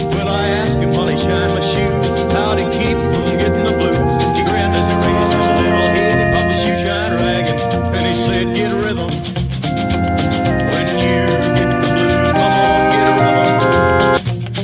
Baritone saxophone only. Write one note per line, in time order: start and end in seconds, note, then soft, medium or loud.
0.00 2.03 D#2 soft
2.02 4.46 E2 soft
4.44 6.72 F2 medium
7.01 9.28 A#2 soft
9.64 10.90 G#2 soft
10.95 12.30 B2 medium
12.33 13.56 C3 medium
13.60 14.17 C3 medium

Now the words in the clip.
Will I ask him while he shine my shoes how to keep from getting the blues? He grinned as he raised his little head, he popped his shoe shine rag and then he said, get rhythm. When you get the blues, come on, get a rhythm.